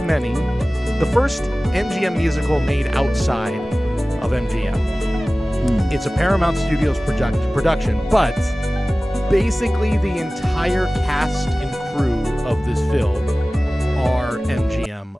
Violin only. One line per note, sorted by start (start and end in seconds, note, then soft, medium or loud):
0.00 0.11 A4 medium
0.10 0.64 B4 loud
0.62 1.15 E5 loud
1.13 1.66 D5 loud
1.65 2.16 F#5 loud
2.17 2.70 E5 loud
2.69 3.22 D5 loud
3.21 3.48 C#5 loud
3.46 3.99 B4 medium
3.98 4.26 A4 medium
4.24 4.78 B4 loud
4.76 5.29 E5 loud
5.27 5.81 C#5 loud
5.80 6.31 F#5 loud
6.31 6.84 E5 loud
6.83 7.33 D5 loud
7.34 7.61 C#5 loud
7.60 8.13 B4 medium
8.12 8.91 D5 loud
8.89 9.43 C#5 loud
9.41 10.20 B4 loud
10.19 12.28 F#5 loud
12.26 13.05 A4 loud
13.03 13.55 B4 medium
13.55 14.08 E5 loud
14.06 14.34 D5 medium
14.32 14.86 C#5 loud